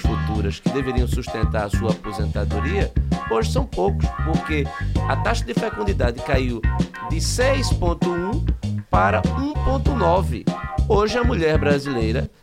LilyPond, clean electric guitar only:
\new Staff \with { instrumentName = "Clean electric guitar" } { \time 4/4 \key ees \mixolydian \tempo 4 = 98 <f' g' des''>8 r8 <f' g' ees''>8 r8 <f' g' ees''>16 r8 <f' g' des''>16 r16 <f' g' des''>16 r8 | <f' g' des''>8 r8 <f' g' des''>8 r4 <f' g' des''>16 <f' g' ees''>16 <f' g' des''>16 r16 <f' g' des''>16 r16 | <ges' bes' c''>8 r8 <ges' bes' ees''>8 r8 <ges' bes' ees''>16 r8 <ges' bes' c''>16 r16 <ges' bes' c''>16 r8 | <ges' bes' c''>8 r8 <ges' bes' c''>8 r4 <ges' bes' c''>16 <ges' bes' ees''>16 <ges' bes' c''>16 r16 <ges' bes' c''>16 r16 |
<f' g' des''>8 r8 <f' g' ees''>8 r8 <f' g' ees''>16 r8 <f' g' des''>16 r16 <f' g' des''>16 r8 | }